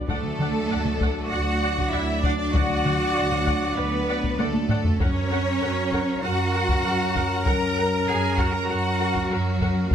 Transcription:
0.08 D2 F#3 A3 D4 A4 D5 F#5, taiko
0.23 taiko mid
0.39 D5 F#5, taiko mid
0.70 D2 D5 F#5
0.85 taiko mid
1.01 D5 F#5, taiko
1.30 D2 F#4 D5 F#5
1.63 D5 F#5
1.78 taiko
1.92 D2 E4 D5 E5 F#5
2.23 D4 D5 F#5, taiko
2.38 D4 D5
2.54 D2 F#4 D5 F#5, taiko
2.70 taiko mid
2.85 D5 F#5, taiko mid
3.16 D2 D5 F#5
3.32 taiko mid
3.46 D5 F#5, taiko
3.77 D2 B3 B4 D5 F#5
4.08 D5 F#5
4.24 taiko
4.38 D2 A3 A4 D5 F#5, taiko high
4.54 taiko high
4.69 D5 F#5, taiko low-mid
4.84 taiko low
5.00 F#2 F#3 C#4 A#4 C#5 F#5, taiko
5.31 A#4 F#5
5.62 F#2 A#4 F#5
5.92 A#4 F#5, taiko
6.22 F#2 F#4 A#4 F#5
6.54 A#4 F#5
6.69 taiko
6.84 F#2 A#4 F#5
7.15 A#4 F#5, taiko
7.45 F#2 A#4 F#5 A#5, taiko
7.77 A#4 F#5
8.07 F#2 G#4 A#4 F#5 G#5
8.37 F#4 A#4 F#5, taiko
8.53 A#4 A#5
8.68 F#2 F#4 A#4 F#5
9.00 A#4 F#5
9.15 taiko
9.30 F#2 F#3 F#4 A#4 F#5
9.61 A#4 F#5, taiko
9.91 F#3 A#3 D#4 A#4, taiko

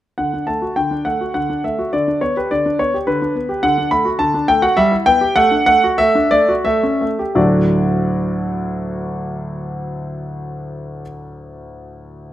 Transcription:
0.18 D3 F#5
0.34 D4
0.47 A3 A5
0.62 F#4
0.76 D3 G5
0.91 D4
1.05 A3 F#5
1.21 F#4
1.34 D3 F#5
1.50 D4
1.64 A3 E5
1.79 F#4
1.93 D3 D5
2.08 D4
2.21 B3 C#5
2.37 G4 B4
2.51 D3 D5
2.66 D4
2.79 B3 C#5
2.94 G4
3.07 D3 B4
3.22 D4
3.35 B3
3.49 G4
3.63 D3 F#5
3.78 D4
3.91 A3 B5
4.05 F#4
4.19 D3 A5
4.34 D4
4.48 A3 G5
4.62 F#4 F#5
4.77 G3 E5
4.92 E4
5.06 B3 G5
5.21 G4
5.36 A3 F#5
5.51 D4
5.66 A3 F#5
5.84 F#4
5.98 A3 E5
6.15 D4
6.31 A3 D5
6.48 F#4
6.65 A3 E5
6.83 C#4
7.01 A3
7.19 G4
7.35 D2 A2 F#3 A3 D4 F#4 D5

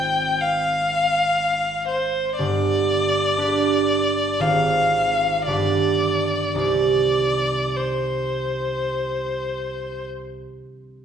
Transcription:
Already playing: G#1 C4 F4 C5 G5
0.41 F5
1.88 C5
2.39 G1 D5
3.38 D4 G4 B4
4.40 G#1 C4 F4 C5 F5
5.47 G1 D4 G4 B4 D5
6.55 C2 D#4 G4 C5
6.60 D5
7.76 C5

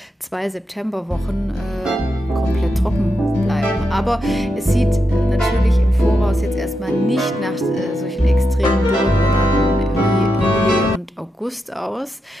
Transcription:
1.10 F1 F3 A3 E4 G4
1.55 F3 A3 E4 G4
1.84 A3 C4 E4 G4 A4 E5 F5, muted upright bass stroke
1.99 C2 F3 A3 E4 G4
2.29 A3 C4 E4 G4
2.45 F3 A3 E4 G4
2.73 B1
2.87 A1 A2 G3 D4
2.92 E4
3.18 B3 D4 E4 G4
3.34 A2 G3 D4 E4
3.62 G4 A4 D5 E5
3.77 E1 A2 G3 D4 E4
4.22 A2 G3 B3 D4 E4 G4
4.50 muted upright bass stroke
4.66 G1 G2 F3 B3 E4 F4 A4
5.10 G2 F3 B3 E4 F4 B4
5.39 F4 A4 B4 E5
5.53 B1 G2 F3 B3 E4
5.98 G2 F3 B3 E4 F4 A4
6.42 C#3 F3 B3 D#4
6.87 C#3 F3 B3 D#4 F4 G#4
7.16 F4 B4 C#5 D#5
7.31 C#3 F3 B3 D#4
7.60 C#3 B3 D#4 F4 G#4
7.75 C#3 F3 B3 D#4
8.18 C2 C3 G3 B3 E4
8.63 C3 G3 B3 E4 C5
8.83 A#4
8.91 G3 C4 E4 G4 B4 C5 E5, muted upright bass stroke
9.06 G1 C3 G3 B3
9.11 E4
9.51 C3 G3 B3 D4 E4 G4
9.94 A1 A2 G3 B3 C#4 E4 G4 A4
10.39 G1 A2 G3 A3 C#4 E4 G4 C#5
10.68 B3 C#4 E4 G4 A4 C#5 E5
10.83 E1 A2 G3 C#4 E4

